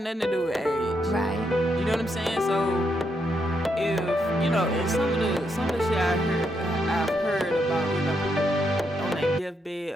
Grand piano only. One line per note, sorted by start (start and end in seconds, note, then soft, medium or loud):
0.22 0.46 B4 medium
0.65 1.43 A4 medium
1.51 2.28 B4 medium
2.37 3.57 G4 medium
3.65 3.89 E5 medium
4.08 4.86 D5 medium
4.94 5.71 B4 medium
5.79 7.00 A4 medium
7.08 7.31 D5 medium
7.51 8.29 B4 medium
8.37 9.14 D5 medium
9.22 9.40 B4 medium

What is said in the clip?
nothing to do with age. Mm-hmm. right You know what I'm saying? So if you know, and some of the some of the shit I heard uh, I've heard about, you know, people on their deathbed